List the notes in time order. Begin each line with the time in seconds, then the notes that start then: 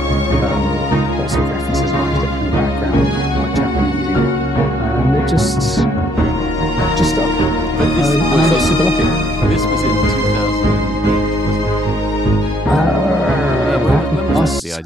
Already playing: C#2 D#3 G#3 C#4 F4 G#4 C#5 D#5 G#5 C#6
0.10 C#2 C#3 G#3, taiko mid
0.30 C#3 D#4, taiko
0.51 C#2 C#3 C#4 A#4 A#5
0.91 C#2 C#3 D#4, taiko
1.11 G#4 G#5
1.31 C#2 C#3 D#4 F4 F5, taiko
1.72 C#2 C#3 G#3
1.92 C#3 D#4
2.13 C#2 C#3 C#4, taiko mid
2.52 C#2 C#3 D#4 D#5, taiko
2.93 C#2 C#3 F#3 A#3 F#4 G#4 F#5 G#5, taiko
3.14 C#3 F#3
3.34 C#2 C#3 F#4 F#5
3.54 C#3 A#3, taiko
3.74 C#2 C#3 F#3
4.15 C#2 C#3 A#3 F#4 F6, taiko
4.55 C#2 C#3 A#3, taiko
4.96 C#2 C#3
5.16 C#3 A#3
5.36 C#2 C#3 F#3, taiko low-mid
5.57 taiko low-mid
5.77 C#2 C#3 A#3, taiko high
5.97 taiko low
6.17 D#1 D#2 D#3 F#3 D#4 F4 A#4 F5 A#5, taiko
6.38 D#3 F3
6.58 D#2 D#3
6.78 D#3 F#3, taiko
6.99 D#2 D#3 F3
7.39 D#2 D#3 F#3, taiko
7.80 D#2 D#3 F#3 D#5 D#6, taiko
8.20 D#2 D#3 G#4 G#5
8.40 D#3 F#3
8.61 D#2 D#3 F3
9.01 D#2 D#3 F#3, taiko
9.42 G#1 G#2 G#3 G#4 C5 C6, taiko
9.62 G#2 D#3
9.83 G#1 G#2 C3
10.03 G#2 G#3, taiko
10.23 G#1 G#2 D#3 D#4
10.63 G#1 G#2 G#3, taiko
11.04 G#1 G#2 G#3 C5 C6, taiko
11.45 G#1 G#2 C3
11.65 G#2 G#3
11.85 G#1 G#2 D#3 A#4 A#5
12.26 G#1 G#2 G#3, taiko
12.46 G#4 G#5
12.66 C#2 C#3 G#3 C#4 D#4 F4 A#4 C#5 D#5 A#5, taiko
12.87 C#3 F3
13.07 C#2 C#3 D#3
13.27 C#3 G#3, taiko
13.47 C#2 C#3 F3
13.88 C#2 C#3 G#3, taiko
14.28 C#2 C#3 G#3 F4 F5, taiko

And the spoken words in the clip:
Um, lots of references of architecture in the background, quite Japanesey and it just just stuck. But this uh, was I got in, super lucky. This was in 2008, was it? Uh, uh, when, was, when was that?